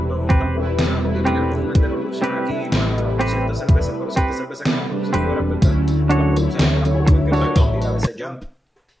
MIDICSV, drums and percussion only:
0, 0, Header, 1, 2, 480
1, 0, Start_track
1, 0, Key_signature, 2, "major"
1, 0, Tempo, 967742
1, 870, Time_signature, 4, 2, 24, 8
1, 4004, End_track
2, 0, Start_track
2, 0, Title_t, "Drums"
2, 148, Note_on_c, 9, 42, 60
2, 149, Note_on_c, 9, 36, 92
2, 198, Note_off_c, 9, 42, 0
2, 199, Note_off_c, 9, 36, 0
2, 389, Note_on_c, 9, 38, 106
2, 389, Note_on_c, 9, 42, 72
2, 439, Note_off_c, 9, 38, 0
2, 439, Note_off_c, 9, 42, 0
2, 628, Note_on_c, 9, 42, 64
2, 678, Note_off_c, 9, 42, 0
2, 868, Note_on_c, 9, 42, 76
2, 869, Note_on_c, 9, 36, 108
2, 918, Note_off_c, 9, 42, 0
2, 919, Note_off_c, 9, 36, 0
2, 1109, Note_on_c, 9, 42, 63
2, 1159, Note_off_c, 9, 42, 0
2, 1350, Note_on_c, 9, 38, 110
2, 1350, Note_on_c, 9, 42, 75
2, 1399, Note_off_c, 9, 38, 0
2, 1399, Note_off_c, 9, 42, 0
2, 1477, Note_on_c, 9, 42, 36
2, 1527, Note_off_c, 9, 42, 0
2, 1590, Note_on_c, 9, 42, 65
2, 1640, Note_off_c, 9, 42, 0
2, 1829, Note_on_c, 9, 36, 114
2, 1830, Note_on_c, 9, 42, 76
2, 1878, Note_off_c, 9, 36, 0
2, 1880, Note_off_c, 9, 42, 0
2, 2069, Note_on_c, 9, 36, 57
2, 2069, Note_on_c, 9, 42, 65
2, 2118, Note_off_c, 9, 36, 0
2, 2118, Note_off_c, 9, 42, 0
2, 2309, Note_on_c, 9, 38, 111
2, 2309, Note_on_c, 9, 42, 76
2, 2359, Note_off_c, 9, 38, 0
2, 2359, Note_off_c, 9, 42, 0
2, 2549, Note_on_c, 9, 42, 67
2, 2598, Note_off_c, 9, 42, 0
2, 2789, Note_on_c, 9, 36, 114
2, 2790, Note_on_c, 9, 42, 83
2, 2790, Note_on_c, 9, 54, 47
2, 2839, Note_off_c, 9, 36, 0
2, 2840, Note_off_c, 9, 42, 0
2, 2840, Note_off_c, 9, 54, 0
2, 2916, Note_on_c, 9, 42, 39
2, 2916, Note_on_c, 9, 54, 29
2, 2966, Note_off_c, 9, 42, 0
2, 2966, Note_off_c, 9, 54, 0
2, 3030, Note_on_c, 9, 42, 80
2, 3079, Note_off_c, 9, 42, 0
2, 3157, Note_on_c, 9, 42, 58
2, 3157, Note_on_c, 9, 54, 59
2, 3207, Note_off_c, 9, 42, 0
2, 3207, Note_off_c, 9, 54, 0
2, 3270, Note_on_c, 9, 38, 119
2, 3270, Note_on_c, 9, 42, 82
2, 3270, Note_on_c, 9, 54, 47
2, 3320, Note_off_c, 9, 38, 0
2, 3320, Note_off_c, 9, 42, 0
2, 3320, Note_off_c, 9, 54, 0
2, 3398, Note_on_c, 9, 42, 37
2, 3398, Note_on_c, 9, 54, 29
2, 3447, Note_off_c, 9, 42, 0
2, 3447, Note_off_c, 9, 54, 0
2, 3510, Note_on_c, 9, 36, 105
2, 3510, Note_on_c, 9, 42, 84
2, 3559, Note_off_c, 9, 36, 0
2, 3559, Note_off_c, 9, 42, 0
2, 3637, Note_on_c, 9, 42, 56
2, 3637, Note_on_c, 9, 54, 59
2, 3687, Note_off_c, 9, 42, 0
2, 3687, Note_off_c, 9, 54, 0
2, 3749, Note_on_c, 9, 42, 80
2, 3749, Note_on_c, 9, 54, 47
2, 3750, Note_on_c, 9, 36, 118
2, 3798, Note_off_c, 9, 42, 0
2, 3798, Note_off_c, 9, 54, 0
2, 3800, Note_off_c, 9, 36, 0
2, 3877, Note_on_c, 9, 42, 37
2, 3877, Note_on_c, 9, 54, 29
2, 3927, Note_off_c, 9, 42, 0
2, 3927, Note_off_c, 9, 54, 0
2, 4004, End_track
0, 0, End_of_file